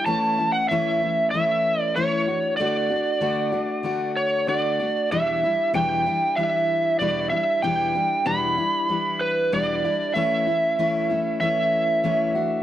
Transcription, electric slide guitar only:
0.06 0.50 A5 loud
0.52 0.68 F#5 medium
0.69 1.30 E5 medium
1.31 1.81 E5 loud
1.81 1.96 D5 loud
1.96 2.56 C#5 medium
2.57 4.11 D5 loud
4.17 4.48 C#5 medium
4.49 5.11 D5 medium
5.12 5.70 E5 loud
5.75 6.39 G5 loud
6.36 6.99 E5 loud
6.99 7.29 D5 medium
7.30 7.60 E5 medium
7.62 8.27 G5 loud
8.27 9.23 B5 loud
9.21 9.50 B4 medium
9.54 10.12 D5 medium
10.14 11.39 E5 loud
11.40 12.62 E5 loud

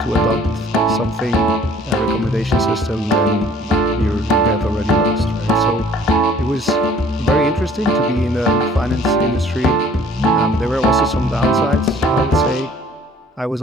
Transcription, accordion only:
0.15 0.36 D4 medium
0.15 0.36 F4 medium
0.15 0.37 A4 medium
0.74 0.95 C#4 medium
0.74 0.96 E4 medium
0.74 0.96 A4 medium
1.33 1.55 C#4 medium
1.33 1.55 E4 medium
1.33 1.55 A4 medium
1.93 2.14 C4 medium
1.93 2.14 E4 medium
1.93 2.15 G4 medium
2.52 2.73 C4 medium
2.52 2.73 E4 medium
2.52 2.73 G4 medium
3.10 3.32 D4 medium
3.10 3.32 F4 medium
3.10 3.32 A4 loud
3.70 3.92 D4 medium
3.70 3.92 F4 medium
3.70 3.92 A4 loud
4.30 4.51 D4 medium
4.30 4.51 F4 medium
4.30 4.52 A4 loud
4.90 5.11 D4 medium
4.90 5.11 F4 medium
4.90 5.11 A4 medium
5.48 5.70 C#4 medium
5.48 5.70 E4 medium
5.48 5.70 A4 medium
6.08 6.29 C#4 medium
6.08 6.29 E4 medium
6.08 6.30 A4 loud
6.67 6.89 D4 medium
6.67 6.89 F4 medium
6.67 6.89 A4 medium
7.27 7.48 D4 medium
7.27 7.48 F4 medium
7.27 7.48 A4 medium
7.86 8.07 D4 medium
7.86 8.07 F4 medium
7.86 8.08 A4 medium
8.45 8.67 D4 medium
8.45 8.67 F4 medium
8.45 8.67 A4 medium
9.05 9.26 D4 medium
9.05 9.26 F4 medium
9.05 9.26 G4 medium
9.63 9.85 D4 medium
9.63 9.85 F4 medium
9.63 9.85 A4 medium
10.24 10.45 C#4 medium
10.24 10.45 E4 medium
10.24 10.45 A4 loud
10.83 11.04 C#4 medium
10.83 11.04 E4 medium
10.83 11.04 A4 loud
11.42 11.63 C4 medium
11.42 11.64 E4 medium
11.42 11.64 G4 loud
12.02 12.23 C4 medium
12.02 12.23 E4 medium
12.02 12.23 G4 loud
12.32 12.46 D4 medium
12.32 12.46 F4 medium
12.32 12.46 A4 medium

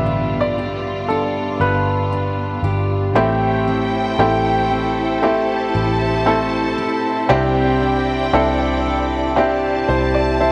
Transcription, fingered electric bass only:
0.00 1.57 A1 medium
1.60 2.60 G1 medium
2.62 3.12 G1 medium
3.14 4.15 A1 medium
4.19 5.70 A1 medium
5.75 6.74 A1 medium
7.30 8.29 C2 loud
8.33 9.85 C2 loud
9.88 10.51 C2 medium

